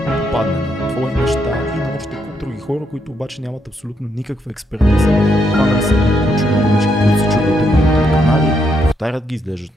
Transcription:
0.00 1.88 G#3 medium
0.00 1.84 C#4 medium
0.00 1.84 E4 medium
0.00 1.84 C#5 medium
0.00 1.84 E5 medium
0.05 0.15 C#2 medium
0.05 0.27 C#3 medium
0.05 0.14 C#3 medium
0.05 0.40 C#4 medium
0.05 0.40 G#4 medium
0.05 1.85 E5 soft
0.05 1.85 E6 soft
0.42 0.51 C#2 soft
0.42 0.50 C#3 soft
0.42 0.51 C#4 medium
0.42 0.65 C#4 medium
0.78 0.88 C#2 soft
0.78 0.87 C#3 soft
0.78 1.01 G#3 medium
0.78 0.86 C#4 soft
0.78 0.87 E4 medium
1.15 1.24 C#2 medium
1.15 1.23 C#3 medium
1.15 1.38 C#3 medium
1.15 1.50 C#4 medium
1.15 1.50 G#4 medium
1.15 taiko medium
1.52 1.60 C#2 soft
1.52 1.60 C#3 soft
1.52 1.75 E3 medium
1.52 1.61 C#4 soft
1.52 1.87 G#6 soft
4.80 5.46 G#1 medium
4.80 5.46 G#2 medium
4.80 5.03 G#2 medium
4.80 8.92 D#3 medium
4.80 5.03 G#3 loud
4.80 7.70 G#3 medium
4.80 7.69 B3 medium
4.80 5.16 B3 medium
4.80 8.92 D#4 medium
4.80 5.16 D#4 medium
4.80 5.15 G#4 medium
4.80 5.15 D#5 medium
4.80 8.92 D#5 medium
4.80 6.24 D#5 loud
4.80 taiko loud
5.17 5.40 G#2 medium
5.17 5.55 G#3 medium
5.17 5.53 B3 medium
5.17 5.40 G#4 medium
5.17 5.54 B4 medium
5.17 5.54 G#5 medium
5.53 6.19 G#1 medium
5.53 6.19 G#2 medium
5.53 5.77 G#3 medium
5.53 5.90 B3 medium
5.53 5.76 D#4 medium
5.53 5.91 D#4 medium
5.53 5.91 G#4 medium
5.53 5.91 D#5 medium
5.53 7.70 F6 medium
5.90 6.13 G#2 loud
5.90 6.13 G#3 loud
5.90 6.28 G#3 medium
5.90 6.26 B3 medium
5.90 6.27 B4 medium
5.90 6.27 G#5 medium
5.90 taiko medium
6.26 6.92 G#1 medium
6.26 6.50 G#2 medium
6.26 6.92 G#2 medium
6.26 6.62 B3 medium
6.26 6.62 D#4 medium
6.26 6.61 G#4 medium
6.26 6.50 G#4 medium
6.26 6.61 D#5 medium
6.26 7.74 G#5 loud
6.63 6.86 G#2 medium
6.63 7.01 G#3 medium
6.63 7.00 B3 medium
6.63 6.87 G#4 medium
6.63 7.00 B4 medium
6.63 7.00 G#5 medium
7.00 7.65 G#1 medium
7.00 7.66 G#1 medium
7.00 7.23 G#2 medium
7.00 7.65 G#2 medium
7.00 7.23 G#3 medium
7.00 7.37 B3 medium
7.00 7.38 D#4 medium
7.00 7.37 G#4 medium
7.00 7.37 D#5 medium
7.36 7.74 G#3 medium
7.36 7.60 G#3 medium
7.36 7.74 B3 medium
7.36 7.60 D#4 medium
7.36 7.73 B4 medium
7.36 7.73 G#5 medium
7.73 7.96 D#2 medium
7.73 8.39 D#2 medium
7.73 7.96 D#3 loud
7.73 8.39 D#3 medium
7.73 8.92 A#3 medium
7.73 8.08 A#3 medium
7.73 8.92 A#3 medium
7.73 8.08 D#4 medium
7.73 8.08 G4 medium
7.73 8.08 D#5 medium
7.73 8.92 G5 medium
7.73 taiko loud
8.10 8.33 D#2 medium
8.10 8.48 G3 medium
8.10 8.33 D#4 medium
8.10 8.48 G4 medium
8.10 8.47 A#4 medium
8.10 8.47 G5 medium
8.46 8.92 D#2 medium
8.46 8.92 D#3 medium
8.46 8.69 D#3 medium
8.46 8.69 A#3 medium
8.46 8.84 A#3 medium
8.46 8.84 D#4 medium
8.46 8.83 G4 medium
8.46 8.83 D#5 medium
8.83 8.92 D#2 medium
8.83 8.92 D#3 loud
8.83 8.92 G3 medium
8.83 8.92 G4 medium
8.83 8.92 A#4 medium
8.83 8.92 G5 medium
8.83 taiko medium

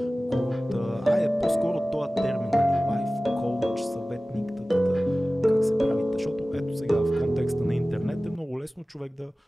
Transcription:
0.00 0.28 E3 medium
0.00 0.34 B3 soft
0.00 0.28 E4 medium
0.00 0.29 G#4 soft
0.32 2.49 C3 medium
0.32 1.03 C5 medium
0.69 2.13 G3 soft
1.06 2.49 A3 soft
1.06 1.23 D5 medium
1.43 2.50 E4 soft
1.43 2.16 E5 loud
2.16 2.52 G3 soft
2.16 2.55 E5 medium
2.53 4.66 C#3 medium
2.53 3.28 F5 loud
2.89 4.30 G#3 medium
3.25 4.66 B3 medium
3.25 3.61 C#5 medium
3.62 4.67 F4 soft
3.62 4.74 C#5 medium
4.34 4.69 G#3 soft
4.70 6.85 F#2 medium
4.70 5.45 B4 medium
5.06 6.48 C#3 medium
5.43 6.85 A3 medium
5.43 5.81 A4 medium
5.79 6.86 C#4 medium
5.79 6.49 C#5 medium
6.53 6.88 C#3 soft
6.89 8.36 E2 medium
6.89 8.35 G#4 medium
7.27 8.36 B2 medium
7.64 8.36 E3 soft
8.01 8.36 G#3 soft

